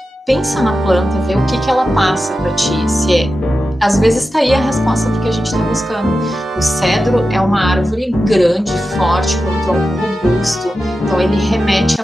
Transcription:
0.29 G1 G2 D3 G3 A#3 D4 G4 A#4
0.53 D2 D3 G3 A#3 G4
1.34 C2 C3 D#3 G3 C4 D#4 G4 C5
1.86 G1 G2 D#3 G3 C4 G4
2.14 D4 F4 B4
2.38 G1 G2 D3 G3 B3 F4
2.62 D2 D3 G3 B3
2.66 F4
3.42 C2 C3 D#3 A#3 C4 G4
3.93 G1 G2 D#3 A#3 C4 G4
4.47 D2 D3 F#3 A3 D4 F#4 A4 D5
4.71 A1 A2 F#3 A3 D4 A4
5.46 F#5
5.52 A1 A2 D#3 A3 C4 A4 C5 D#5
6.03 D#1 D#2 D#3 A3 C4 A4
6.32 F#4 A4 D5
6.56 D2 D3 F#3 A3 F#4
6.81 A1 A2 D3 F#3 A3
6.86 F#4
7.61 D2 D3 F#3 A3 F#4
8.12 A1 A2 D3 F#3 A3 F#4
8.66 G1 G2 D3 G3 A#3 F#4 G4 A#4 D5 F#5
8.90 D2 D3 G3 A#3 G4 G5
8.95 G4
9.16 G4 G5
9.44 A4 A5
9.70 D#2 D#3 G3 A#3 G4 A#4 D#5 G5
9.74 G4
9.98 A4 A5
10.22 A#1 A#2 D#3 G3 A#3 G4 G5
10.51 F#4 F#5
10.74 D2 D3 G#3 A#3 F4
10.80 G#4 A#4 F5
10.99 D2 D3 G#3 A#3 F4 G4
11.07 G5
11.31 G#4 G#5
11.56 G4 A#4 D#5 G5
11.79 D#2 D#3 G3 A#3 G4

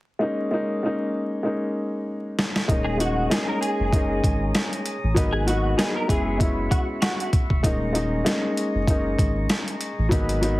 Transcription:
0.19 G#3 A#3 C#4 D#4
0.51 G#3 A#3 C#4 D#4
0.83 G#3 A#3 C#4 D#4
1.43 G#3 A#3 C#4 D#4
2.39 snare
2.56 snare
2.68 D#1 G#3 A#3 C#4 D#4 G#4 C#5 A#5 D#6, kick, closed hi-hat
2.84 G#4
2.98 G#3 A#3 C#4 D#4 F#4, closed hi-hat
3.30 G#3 A#3 C#4 D#4 G#4, snare, closed hi-hat
3.48 A#4
3.61 G#4, closed hi-hat
3.80 F#1
3.92 G#3 A#3 C#4 D#4, kick, closed hi-hat
4.24 G#1, kick, closed hi-hat
4.55 snare, closed hi-hat
4.73 closed hi-hat
4.86 closed hi-hat
5.03 A1
5.14 G#1 F#3 A#3 B3 D#4 G#4 F#5 B5, kick, closed hi-hat
5.32 G#4
5.46 F#3 A#3 B3 D#4 F#4, closed hi-hat
5.77 F#3 A#3 B3 D#4 G#4, snare, closed hi-hat
5.96 A#4
6.08 F#1 G#3 B3 C#4 E4 F#4 G#4 E5 C#6, kick, closed hi-hat
6.38 G#3 B3 C#4 E4, kick, closed hi-hat
6.71 F#4, kick, closed hi-hat
7.02 F#4, snare, closed hi-hat
7.20 closed hi-hat
7.33 kick, closed hi-hat
7.50 E1, kick
7.63 D#1 G#3 A#3 C#4 D#4 G#4 D#5 A#5, kick, closed hi-hat
7.93 G#3 A#3 C#4 D#4, closed hi-hat
8.24 G#3 A#3 C#4 D#4, snare, closed hi-hat
8.57 closed hi-hat
8.75 F#1
8.87 G#3 A#3 C#4 D#4, kick, closed hi-hat
9.19 G#1, kick, closed hi-hat
9.50 snare, closed hi-hat
9.68 closed hi-hat
9.81 closed hi-hat
9.98 A1
10.09 G#1 F#3 A#3 B3 D#4 G#4 D#5 F#5 B5, kick, closed hi-hat
10.29 closed hi-hat
10.41 F#3 A#3 B3 D#4, closed hi-hat

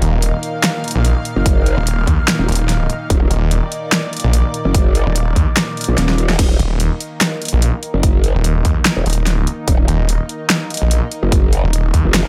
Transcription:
Already playing: A#2 D#3 A#3 D#4 F5
0.02 D#1, closed hi-hat
0.22 closed hi-hat
0.43 closed hi-hat
0.64 snare, closed hi-hat
0.84 closed hi-hat
0.88 closed hi-hat
0.91 closed hi-hat
0.95 A#1
1.05 closed hi-hat
1.25 closed hi-hat
1.36 F#1
1.46 kick, closed hi-hat
1.66 closed hi-hat
1.77 D#1
1.87 closed hi-hat
2.07 D#2, kick, closed hi-hat
2.28 snare, closed hi-hat
2.39 D#1
2.48 D#1, closed hi-hat
2.52 closed hi-hat
2.55 closed hi-hat
2.69 snare, closed hi-hat
2.90 closed hi-hat
3.10 D#1 D5, kick, closed hi-hat
3.31 D#1, closed hi-hat
3.51 closed hi-hat
3.72 closed hi-hat
3.92 snare, closed hi-hat
4.13 closed hi-hat
4.17 closed hi-hat
4.20 closed hi-hat
4.24 A#1
4.33 closed hi-hat
4.54 closed hi-hat
4.65 F#1
4.74 kick, closed hi-hat
4.95 closed hi-hat
5.06 D#1
5.16 closed hi-hat
5.36 D#2, kick, closed hi-hat
5.57 snare, closed hi-hat
5.77 closed hi-hat
5.81 closed hi-hat
5.84 closed hi-hat
5.88 A#1
5.98 D#1, snare, closed hi-hat
6.09 snare
6.18 closed hi-hat
6.30 snare
6.39 D#1 D#3 A#3 D#4, kick, closed hi-hat, crash
6.59 D#1, closed hi-hat
6.80 closed hi-hat
7.00 closed hi-hat
7.21 snare, closed hi-hat
7.42 closed hi-hat
7.45 closed hi-hat
7.48 closed hi-hat
7.53 A#1
7.62 closed hi-hat
7.83 closed hi-hat
7.94 F#1
8.03 kick, closed hi-hat
8.24 closed hi-hat
8.35 D#1
8.44 closed hi-hat
8.65 D#2, kick, closed hi-hat
8.85 snare, closed hi-hat
8.97 D#1
9.06 D#1, closed hi-hat
9.10 closed hi-hat
9.13 closed hi-hat
9.27 snare, closed hi-hat
9.47 closed hi-hat
9.68 D#1, kick, closed hi-hat
9.88 D#1, closed hi-hat
10.09 closed hi-hat
10.29 closed hi-hat
10.50 snare, closed hi-hat
10.70 closed hi-hat
10.74 closed hi-hat
10.77 closed hi-hat
10.82 A#1
10.91 closed hi-hat
11.12 closed hi-hat
11.23 F#1
11.32 kick, closed hi-hat
11.53 closed hi-hat
11.64 D#1
11.73 closed hi-hat
11.94 D#2, kick, closed hi-hat
12.05 F1
12.14 snare, closed hi-hat

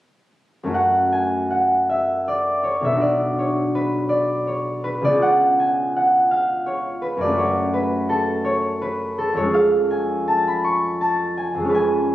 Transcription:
0.63 F#2 A3 C#4
0.69 F#4
0.74 F#5
1.12 G#5
1.51 F#5
1.89 E5
2.28 D5
2.63 C#5
2.81 B1 E5
2.86 B3
2.92 D4
2.96 F#4
3.01 D5
3.38 C#5
3.75 B4
4.09 D5
4.47 C#5
4.84 B4
5.01 C#2 D5
5.07 B3
5.11 C#4
5.17 F4
5.22 F#5
5.60 G#5
5.96 F#5
6.31 F5
6.66 C#5
7.02 B4
7.17 F#2
7.21 A3 D5
7.27 C#4
7.33 F#4
7.38 C#5
7.74 B4
8.09 A4
8.45 C#5
8.82 B4
9.18 A4
9.33 F2 C#5
9.38 G#3
9.44 C#4
9.49 G#4
9.54 F5
9.91 G#5
10.28 A5
10.48 B5
10.64 C#6
11.01 A5
11.37 G#5
11.54 F2
11.59 G#3
11.65 C#4
11.69 B4
11.74 G#5

